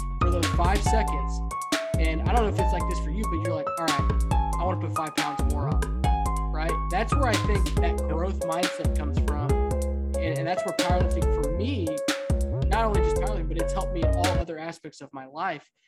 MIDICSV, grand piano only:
0, 0, Header, 1, 2, 480
1, 0, Start_track
1, 0, Tempo, 431655
1, 957, Time_signature, 4, 2, 24, 8
1, 16032, End_track
2, 0, Start_track
2, 0, Title_t, "Grand piano"
2, 0, Program_c, 0, 0
2, 0, Note_on_c, 0, 85, 72
2, 208, Note_off_c, 0, 85, 0
2, 241, Note_on_c, 0, 87, 93
2, 426, Note_off_c, 0, 87, 0
2, 477, Note_on_c, 0, 85, 81
2, 928, Note_off_c, 0, 85, 0
2, 960, Note_on_c, 0, 81, 103
2, 1145, Note_off_c, 0, 81, 0
2, 1197, Note_on_c, 0, 84, 78
2, 1384, Note_off_c, 0, 84, 0
2, 1681, Note_on_c, 0, 85, 80
2, 2834, Note_off_c, 0, 85, 0
2, 2879, Note_on_c, 0, 81, 107
2, 3065, Note_off_c, 0, 81, 0
2, 3117, Note_on_c, 0, 84, 83
2, 3304, Note_off_c, 0, 84, 0
2, 3599, Note_on_c, 0, 85, 75
2, 4049, Note_off_c, 0, 85, 0
2, 4077, Note_on_c, 0, 88, 88
2, 4264, Note_off_c, 0, 88, 0
2, 4317, Note_on_c, 0, 85, 78
2, 4768, Note_off_c, 0, 85, 0
2, 4795, Note_on_c, 0, 80, 100
2, 4983, Note_off_c, 0, 80, 0
2, 5036, Note_on_c, 0, 84, 74
2, 5223, Note_off_c, 0, 84, 0
2, 5517, Note_on_c, 0, 87, 75
2, 6672, Note_off_c, 0, 87, 0
2, 6723, Note_on_c, 0, 80, 108
2, 6907, Note_off_c, 0, 80, 0
2, 6958, Note_on_c, 0, 84, 76
2, 7144, Note_off_c, 0, 84, 0
2, 7436, Note_on_c, 0, 85, 80
2, 7888, Note_off_c, 0, 85, 0
2, 7919, Note_on_c, 0, 87, 91
2, 8105, Note_off_c, 0, 87, 0
2, 8157, Note_on_c, 0, 84, 87
2, 8608, Note_off_c, 0, 84, 0
2, 8637, Note_on_c, 0, 68, 91
2, 8824, Note_off_c, 0, 68, 0
2, 8874, Note_on_c, 0, 72, 72
2, 9062, Note_off_c, 0, 72, 0
2, 9353, Note_on_c, 0, 73, 73
2, 10510, Note_off_c, 0, 73, 0
2, 10555, Note_on_c, 0, 68, 106
2, 10743, Note_off_c, 0, 68, 0
2, 10799, Note_on_c, 0, 72, 73
2, 10985, Note_off_c, 0, 72, 0
2, 11278, Note_on_c, 0, 73, 72
2, 11729, Note_off_c, 0, 73, 0
2, 11753, Note_on_c, 0, 76, 89
2, 11941, Note_off_c, 0, 76, 0
2, 11996, Note_on_c, 0, 73, 82
2, 12447, Note_off_c, 0, 73, 0
2, 12472, Note_on_c, 0, 69, 91
2, 12661, Note_off_c, 0, 69, 0
2, 12712, Note_on_c, 0, 72, 74
2, 12901, Note_off_c, 0, 72, 0
2, 13197, Note_on_c, 0, 73, 71
2, 14353, Note_off_c, 0, 73, 0
2, 14396, Note_on_c, 0, 69, 105
2, 14583, Note_off_c, 0, 69, 0
2, 14636, Note_on_c, 0, 72, 75
2, 14823, Note_off_c, 0, 72, 0
2, 15118, Note_on_c, 0, 73, 69
2, 15569, Note_off_c, 0, 73, 0
2, 15599, Note_on_c, 0, 75, 94
2, 15785, Note_off_c, 0, 75, 0
2, 15835, Note_on_c, 0, 73, 80
2, 16032, Note_off_c, 0, 73, 0
2, 16032, End_track
0, 0, End_of_file